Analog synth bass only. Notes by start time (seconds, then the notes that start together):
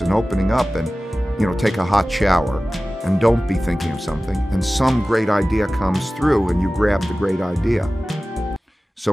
0.06 A#1
0.46 A#1
0.59 A1
1.13 C2
1.40 A#1
1.66 A#2
1.93 C2
2.07 E1
2.20 F1
2.60 F1
2.74 E1
3.27 G1
3.54 F1
3.81 F2
4.08 F1
4.21 B1
4.34 C2
4.75 C2
4.88 B1
5.42 D2
5.68 C2
5.95 C3
6.22 C2
6.36 D2
6.49 D#2
6.89 D#2
7.03 D2
7.56 G2
7.83 D#2
8.10 D#3
8.36 A#1
8.50 A1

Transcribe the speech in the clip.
an opening up and, you know, take a hot shower and don't be thinking of something and some great idea comes through and you grab the great idea. So